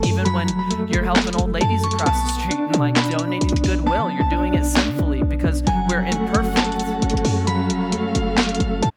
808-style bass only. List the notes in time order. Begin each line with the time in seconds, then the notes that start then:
0.03 F#2
0.48 F1
0.71 F#2
0.93 F#1
1.38 F#1
1.61 F#2
2.06 B1
2.74 B2
3.41 B1
3.52 B1
3.64 B1
3.98 F#3
4.20 B1
4.54 B1
4.88 D3
4.99 B1
5.22 B1
5.44 B1
5.67 F#1
6.34 F#1
7.02 F#1
7.13 F#1
7.25 F#2
7.70 F1
7.92 F#2
8.15 F#1
8.60 F#1
8.83 F#2